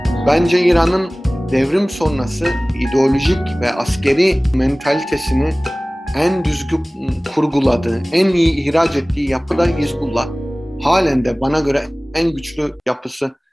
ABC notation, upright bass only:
X:1
M:4/4
L:1/16
Q:"Swing 16ths" 1/4=75
K:G#m
V:1 name="Upright bass" clef=bass
G,,,2 z A,,, z2 A,,,2 z2 G,,,2 A,,,2 z D,,, | E,,2 z F,, z B,,,2 z3 C,,2 z2 =D,,2 | D,,2 z ^E,, z2 E,,2 z2 D,,2 E,, z C,, D,, | G,,,16 |]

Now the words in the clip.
Bence İran'ın devrim sonrası ideolojik ve askeri mentalitesini en düzgün kurguladığı, en iyi ihraç ettiği yapı da Hizbullah. Halen de bana göre en güçlü yapısı